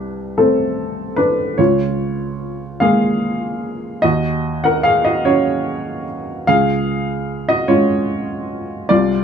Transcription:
0.00 1.55 C2 soft
0.00 0.33 D4 medium
0.00 0.37 B4 medium
0.38 1.55 A3 soft
0.38 1.14 C4 soft
0.38 1.18 A4 medium
1.16 1.56 D4 medium
1.16 1.58 B4 medium
1.58 3.98 C#2 soft
1.58 2.77 F4 soft
1.58 2.80 C#5 medium
2.80 3.98 G#3 soft
2.80 3.98 A#3 soft
2.80 3.98 G#4 medium
2.80 4.02 F5 medium
4.02 6.43 D#2 soft
4.02 4.60 F#4 medium
4.02 4.63 D#5 medium
4.64 4.83 A#4 medium
4.64 4.84 F#5 medium
4.83 5.03 G#4 medium
4.83 5.04 F5 medium
5.05 5.24 F#4 medium
5.05 5.25 D#5 medium
5.25 6.43 F#3 soft
5.25 6.43 C#4 soft
5.25 6.03 F#4 medium
5.25 6.06 C#5 medium
6.47 8.87 C#2 soft
6.47 7.45 G#4 medium
6.47 7.48 F5 medium
7.49 7.67 F#4 medium
7.49 7.68 D#5 medium
7.68 8.87 G#3 soft
7.68 8.87 C#4 soft
7.68 8.87 F4 medium
7.68 8.91 C#5 medium
8.89 9.23 C2 medium
8.89 9.23 F4 medium
8.89 9.23 D5 medium

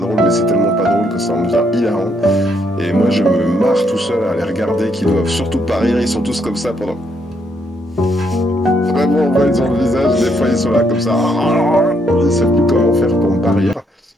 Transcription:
0.00 0.17 A#2 medium
0.00 0.18 D5 medium
0.18 2.20 F3 soft
0.18 2.20 A#3 soft
0.18 0.85 E5 medium
0.85 1.54 F5 medium
1.53 2.22 D5 medium
2.23 2.91 G2 medium
2.23 3.27 D5 medium
2.93 5.02 G3 soft
2.93 5.03 A3 soft
2.93 5.03 B3 soft
3.26 3.61 C#5 medium
3.61 4.68 B4 medium
4.68 5.05 A4 medium
5.04 5.78 E2 soft
5.04 7.26 G#4 medium
5.81 7.94 G#3 soft
5.81 7.94 B3 soft
7.98 8.32 F#2 soft
8.32 8.64 A#3 soft
8.65 8.98 F#3 soft
8.65 8.98 A#3 soft
8.65 9.36 F#5 medium
9.02 9.33 A#3 soft
9.35 9.70 C#2 soft
9.35 10.04 C#5 medium
9.71 10.02 A#3 soft
10.05 10.37 F#3 soft
10.05 10.37 A#3 soft
10.05 10.73 D#5 medium
10.41 10.71 A#3 soft
10.74 11.08 A#2 soft
10.74 11.72 D5 medium
11.10 11.39 A#3 soft
11.10 11.40 D4 soft
11.43 11.73 F3 soft
11.43 11.73 A#3 soft
11.43 11.74 D4 soft
11.74 12.06 A#3 soft
11.74 12.06 D4 soft
11.74 12.09 D5 medium
12.08 12.42 F2 soft
12.08 12.77 A#4 medium
12.43 12.74 A#3 soft
12.43 12.74 D4 soft
12.76 13.09 F3 soft
12.76 13.09 A#3 soft
12.76 13.09 D4 soft
12.76 13.46 C5 medium
13.11 13.43 A#3 soft
13.11 13.43 D4 soft
13.47 13.73 G2 soft

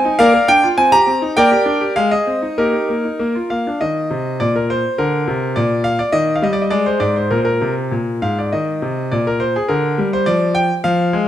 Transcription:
0.00 0.19 G#5 loud
0.05 0.19 D#4 medium
0.19 0.33 A#3 medium
0.19 0.33 A#4 loud
0.19 0.47 D5 medium
0.19 0.48 F5 loud
0.34 0.49 A#4 medium
0.48 0.64 D4 medium
0.48 0.66 G5 loud
0.63 0.78 F4 medium
0.77 0.92 C4 medium
0.77 0.92 G#5 loud
0.92 1.07 G4 medium
0.92 1.32 A#5 loud
1.07 1.22 C4 medium
1.22 1.36 D#4 medium
1.37 1.51 A#3 medium
1.37 1.92 A#4 loud
1.37 1.93 D5 loud
1.37 1.92 G5 loud
1.52 1.67 G4 medium
1.66 1.81 D4 medium
1.81 1.96 G4 medium
1.96 2.11 G#3 medium
1.96 2.11 F5 loud
2.11 2.27 G#4 medium
2.11 2.57 D#5 medium
2.27 2.43 C4 medium
2.42 2.57 D#4 medium
2.58 2.73 A#3 medium
2.58 3.03 D#4 medium
2.58 2.71 G4 medium
2.58 3.47 A#4 medium
2.73 2.89 G4 soft
2.89 3.05 A#3 medium
3.05 3.20 D#4 soft
3.19 3.34 A#3 medium
3.35 3.51 F4 medium
3.50 3.67 A#3 medium
3.50 3.81 F5 medium
3.67 3.81 D4 soft
3.81 4.09 D#3 medium
3.81 4.40 D#5 medium
4.11 4.39 C3 medium
4.40 4.82 A#2 medium
4.40 4.55 D5 medium
4.56 4.70 A#4 medium
4.70 4.98 C5 medium
4.98 5.26 D3 medium
4.98 5.55 A#4 medium
5.28 5.54 C3 medium
5.56 5.98 A#2 medium
5.56 5.85 D5 medium
5.84 5.99 F5 loud
5.99 6.13 D5 medium
6.12 6.41 D#3 medium
6.12 6.35 D#5 loud
6.36 6.45 F5 medium
6.42 6.70 G3 medium
6.42 6.53 D#5 medium
6.53 6.62 D5 medium
6.62 6.71 D#5 medium
6.70 6.99 G#3 medium
6.70 6.86 D5 medium
6.86 7.01 C5 medium
7.00 7.29 G#2 medium
7.00 7.16 D5 medium
7.16 7.31 C5 medium
7.31 7.60 A#2 medium
7.31 7.38 A#4 medium
7.38 7.45 C5 medium
7.45 7.73 A#4 medium
7.62 7.90 C3 medium
7.91 8.20 A#2 medium
8.22 8.51 G#2 medium
8.22 8.37 F5 medium
8.39 8.53 D5 medium
8.52 8.81 D#3 medium
8.52 9.12 D#5 medium
8.82 9.10 C3 medium
9.12 9.53 A#2 medium
9.12 9.26 D5 medium
9.27 9.41 A#4 medium
9.40 9.55 C5 medium
9.56 9.70 G#4 medium
9.68 9.96 D3 medium
9.68 10.08 A#4 medium
9.98 10.25 G3 medium
10.13 10.27 C5 medium
10.26 10.68 F3 medium
10.26 10.52 D5 medium
10.55 10.72 G5 loud
10.84 11.12 F3 medium
10.84 11.28 F5 loud
11.13 11.28 G#3 medium

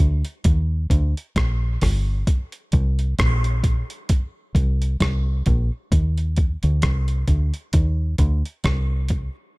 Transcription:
0.00 0.22 D2 medium
0.25 closed hi-hat medium
0.44 0.86 D#2 medium
0.44 kick loud
0.44 closed hi-hat loud
0.90 1.13 D2 medium
0.90 kick medium
0.90 closed hi-hat medium
1.17 closed hi-hat medium
1.36 1.77 A#1 medium
1.36 kick loud
1.36 cross-stick loud
1.36 closed hi-hat medium
1.81 2.22 G1 loud
1.81 kick medium
1.81 cross-stick medium
1.81 open hi-hat medium
2.27 kick loud
2.27 closed hi-hat loud
2.52 closed hi-hat soft
2.72 3.13 C2 loud
2.72 kick medium
2.72 closed hi-hat medium
2.99 closed hi-hat soft
3.19 3.82 A#1 medium
3.19 kick loud
3.19 cross-stick loud
3.19 closed hi-hat medium
3.44 closed hi-hat medium
3.64 kick medium
3.64 closed hi-hat medium
3.90 closed hi-hat medium
4.09 kick loud
4.09 closed hi-hat medium
4.55 4.95 C2 medium
4.55 kick medium
4.55 closed hi-hat medium
4.82 closed hi-hat medium
5.00 5.41 C2 loud
5.00 kick loud
5.00 cross-stick loud
5.00 closed hi-hat medium
5.46 5.69 A#1 medium
5.46 kick medium
5.46 closed hi-hat medium
5.92 6.55 D#2 loud
5.92 kick loud
5.92 closed hi-hat medium
6.18 closed hi-hat soft
6.37 kick medium
6.37 closed hi-hat medium
6.63 6.81 D2 medium
6.63 closed hi-hat medium
6.82 7.23 C2 medium
6.82 kick loud
6.82 cross-stick loud
6.82 closed hi-hat medium
7.08 closed hi-hat medium
7.28 7.51 D2 medium
7.28 kick medium
7.28 closed hi-hat medium
7.54 closed hi-hat medium
7.73 8.14 D#2 medium
7.73 kick loud
7.73 closed hi-hat loud
8.18 8.42 D2 medium
8.18 kick medium
8.18 closed hi-hat medium
8.46 closed hi-hat medium
8.64 9.28 C2 medium
8.64 kick loud
8.64 cross-stick loud
8.64 closed hi-hat medium
9.09 kick medium
9.09 closed hi-hat medium

